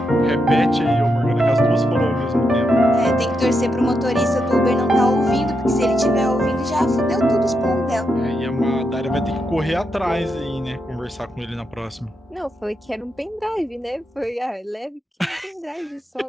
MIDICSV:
0, 0, Header, 1, 2, 480
1, 0, Start_track
1, 0, Key_signature, -1, "major"
1, 0, Tempo, 381922
1, 1085, Time_signature, 3, 2, 24, 8
1, 1085, Tempo, 367647
1, 7325, Tempo, 393443
1, 9245, Tempo, 427350
1, 10205, Tempo, 514580
1, 11165, Tempo, 474684
1, 16454, End_track
2, 0, Start_track
2, 0, Title_t, "Grand piano"
2, 0, Program_c, 0, 0
2, 0, Control_c, 0, 64, 127
2, 0, Note_on_c, 0, 41, 43
2, 0, Note_on_c, 0, 72, 60
2, 106, Note_on_c, 0, 70, 52
2, 120, Note_on_c, 0, 50, 36
2, 125, Note_on_c, 0, 58, 32
2, 135, Note_on_c, 0, 65, 36
2, 562, Note_off_c, 0, 50, 0
2, 564, Note_off_c, 0, 58, 0
2, 569, Note_off_c, 0, 65, 0
2, 596, Note_on_c, 0, 79, 62
2, 603, Note_off_c, 0, 70, 0
2, 613, Note_on_c, 0, 50, 33
2, 621, Note_on_c, 0, 58, 30
2, 626, Note_on_c, 0, 65, 38
2, 1038, Note_off_c, 0, 50, 0
2, 1042, Note_off_c, 0, 58, 0
2, 1045, Note_off_c, 0, 65, 0
2, 1074, Note_on_c, 0, 77, 54
2, 1077, Note_off_c, 0, 79, 0
2, 1082, Note_on_c, 0, 46, 40
2, 1109, Control_c, 0, 64, 0
2, 1113, Note_off_c, 0, 72, 0
2, 1120, Note_off_c, 0, 41, 0
2, 1290, Control_c, 0, 64, 127
2, 1540, Note_off_c, 0, 46, 0
2, 1560, Note_on_c, 0, 58, 33
2, 1564, Note_on_c, 0, 50, 36
2, 1574, Note_on_c, 0, 65, 37
2, 1782, Note_on_c, 0, 76, 68
2, 1795, Note_off_c, 0, 77, 0
2, 2001, Note_off_c, 0, 58, 0
2, 2003, Note_off_c, 0, 50, 0
2, 2008, Note_off_c, 0, 65, 0
2, 2023, Note_on_c, 0, 74, 64
2, 2037, Note_off_c, 0, 76, 0
2, 2042, Note_on_c, 0, 50, 33
2, 2055, Note_on_c, 0, 58, 31
2, 2055, Note_on_c, 0, 65, 35
2, 2472, Note_off_c, 0, 50, 0
2, 2479, Note_off_c, 0, 65, 0
2, 2480, Note_off_c, 0, 58, 0
2, 2508, Note_on_c, 0, 72, 59
2, 2510, Note_off_c, 0, 74, 0
2, 2517, Note_on_c, 0, 41, 44
2, 2547, Control_c, 0, 64, 0
2, 2754, Control_c, 0, 64, 127
2, 2980, Note_off_c, 0, 41, 0
2, 3006, Note_on_c, 0, 48, 34
2, 3012, Note_on_c, 0, 58, 35
2, 3022, Note_on_c, 0, 64, 40
2, 3218, Note_on_c, 0, 74, 73
2, 3229, Note_off_c, 0, 72, 0
2, 3435, Note_off_c, 0, 48, 0
2, 3438, Note_off_c, 0, 58, 0
2, 3443, Note_off_c, 0, 64, 0
2, 3465, Note_on_c, 0, 76, 60
2, 3469, Note_off_c, 0, 74, 0
2, 3481, Note_on_c, 0, 48, 34
2, 3487, Note_on_c, 0, 58, 33
2, 3493, Note_on_c, 0, 64, 37
2, 3565, Note_off_c, 0, 76, 0
2, 3567, Note_on_c, 0, 77, 56
2, 3646, Note_on_c, 0, 76, 60
2, 3662, Note_off_c, 0, 77, 0
2, 3908, Note_off_c, 0, 48, 0
2, 3911, Note_off_c, 0, 58, 0
2, 3915, Note_off_c, 0, 64, 0
2, 3938, Note_on_c, 0, 72, 56
2, 3945, Note_off_c, 0, 76, 0
2, 3958, Note_on_c, 0, 41, 47
2, 3980, Control_c, 0, 64, 0
2, 4211, Control_c, 0, 64, 127
2, 4415, Note_off_c, 0, 41, 0
2, 4415, Note_on_c, 0, 48, 37
2, 4428, Note_on_c, 0, 58, 38
2, 4428, Note_on_c, 0, 64, 42
2, 4863, Note_off_c, 0, 48, 0
2, 4870, Note_off_c, 0, 58, 0
2, 4870, Note_off_c, 0, 64, 0
2, 4927, Note_on_c, 0, 48, 37
2, 4929, Note_on_c, 0, 58, 38
2, 4933, Note_on_c, 0, 64, 39
2, 5155, Note_off_c, 0, 72, 0
2, 5355, Note_off_c, 0, 48, 0
2, 5357, Note_off_c, 0, 58, 0
2, 5359, Note_off_c, 0, 64, 0
2, 5383, Note_on_c, 0, 74, 71
2, 5400, Note_on_c, 0, 41, 47
2, 5426, Control_c, 0, 64, 0
2, 5667, Control_c, 0, 64, 127
2, 5843, Note_on_c, 0, 72, 56
2, 5854, Note_off_c, 0, 41, 0
2, 5860, Note_off_c, 0, 74, 0
2, 5865, Note_on_c, 0, 48, 40
2, 5867, Note_on_c, 0, 57, 39
2, 5871, Note_on_c, 0, 65, 43
2, 6321, Note_off_c, 0, 48, 0
2, 6322, Note_off_c, 0, 57, 0
2, 6325, Note_off_c, 0, 65, 0
2, 6353, Note_on_c, 0, 79, 70
2, 6361, Note_off_c, 0, 72, 0
2, 6375, Note_on_c, 0, 48, 37
2, 6382, Note_on_c, 0, 65, 40
2, 6384, Note_on_c, 0, 57, 38
2, 6810, Note_off_c, 0, 48, 0
2, 6814, Note_off_c, 0, 65, 0
2, 6815, Note_off_c, 0, 57, 0
2, 6834, Note_on_c, 0, 77, 55
2, 6847, Note_off_c, 0, 79, 0
2, 6853, Note_on_c, 0, 36, 42
2, 6882, Control_c, 0, 64, 0
2, 7056, Control_c, 0, 64, 127
2, 7307, Note_off_c, 0, 36, 0
2, 7331, Note_on_c, 0, 48, 38
2, 7333, Note_on_c, 0, 57, 39
2, 7344, Note_on_c, 0, 65, 39
2, 7542, Note_on_c, 0, 76, 62
2, 7545, Note_off_c, 0, 77, 0
2, 7752, Note_off_c, 0, 48, 0
2, 7753, Note_off_c, 0, 57, 0
2, 7759, Note_off_c, 0, 65, 0
2, 7787, Note_off_c, 0, 76, 0
2, 7788, Note_on_c, 0, 74, 62
2, 7804, Note_on_c, 0, 48, 32
2, 7811, Note_on_c, 0, 57, 32
2, 7814, Note_on_c, 0, 65, 37
2, 8217, Note_off_c, 0, 48, 0
2, 8220, Note_off_c, 0, 57, 0
2, 8223, Note_off_c, 0, 65, 0
2, 8243, Note_on_c, 0, 72, 57
2, 8255, Note_off_c, 0, 74, 0
2, 8263, Note_on_c, 0, 41, 39
2, 8281, Control_c, 0, 64, 0
2, 8515, Control_c, 0, 64, 127
2, 8722, Note_off_c, 0, 41, 0
2, 8734, Note_on_c, 0, 48, 35
2, 8736, Note_on_c, 0, 58, 37
2, 8736, Note_on_c, 0, 64, 41
2, 8964, Note_on_c, 0, 74, 61
2, 8978, Note_off_c, 0, 72, 0
2, 9195, Note_off_c, 0, 48, 0
2, 9196, Note_off_c, 0, 58, 0
2, 9196, Note_off_c, 0, 64, 0
2, 9232, Note_off_c, 0, 74, 0
2, 9234, Note_on_c, 0, 76, 61
2, 9250, Note_on_c, 0, 48, 31
2, 9255, Note_on_c, 0, 64, 35
2, 9260, Note_on_c, 0, 58, 34
2, 9673, Note_off_c, 0, 48, 0
2, 9676, Note_off_c, 0, 64, 0
2, 9678, Note_off_c, 0, 58, 0
2, 9710, Note_off_c, 0, 76, 0
2, 9711, Note_on_c, 0, 72, 52
2, 9720, Note_on_c, 0, 41, 41
2, 9738, Control_c, 0, 64, 0
2, 9964, Control_c, 0, 64, 127
2, 10192, Note_off_c, 0, 41, 0
2, 10211, Note_on_c, 0, 48, 30
2, 10214, Note_on_c, 0, 58, 30
2, 10217, Note_on_c, 0, 64, 34
2, 10635, Note_off_c, 0, 48, 0
2, 10636, Note_off_c, 0, 58, 0
2, 10638, Note_off_c, 0, 64, 0
2, 10673, Note_on_c, 0, 48, 24
2, 10681, Note_on_c, 0, 58, 29
2, 10685, Note_on_c, 0, 64, 30
2, 10926, Note_off_c, 0, 72, 0
2, 11129, Note_off_c, 0, 48, 0
2, 11133, Note_off_c, 0, 58, 0
2, 11135, Note_off_c, 0, 64, 0
2, 11146, Note_on_c, 0, 77, 37
2, 11156, Note_on_c, 0, 29, 32
2, 11162, Note_on_c, 0, 36, 36
2, 11186, Control_c, 0, 64, 0
2, 11360, Control_c, 0, 64, 127
2, 12129, Note_on_c, 0, 65, 27
2, 12149, Note_on_c, 0, 69, 28
2, 12175, Note_on_c, 0, 72, 28
2, 14916, Note_off_c, 0, 77, 0
2, 14927, Note_off_c, 0, 29, 0
2, 14933, Note_off_c, 0, 36, 0
2, 15522, Note_off_c, 0, 65, 0
2, 15532, Note_off_c, 0, 69, 0
2, 15545, Note_off_c, 0, 72, 0
2, 16321, Control_c, 0, 64, 0
2, 16454, End_track
0, 0, End_of_file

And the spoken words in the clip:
Repete aí, ô Morgana, que as duas falou ao mesmo tempo. É, tem que torcer pro motorista do Uber não tá ouvindo, porque se ele tiver ouvindo, já fudeu tudo os planos dela. É, e a Madara vai ter que correr atrás aí, né? Conversar com ele na próxima. Não, eu falei que era um pendrive, né? Foi, ah, leve que um pendrive só.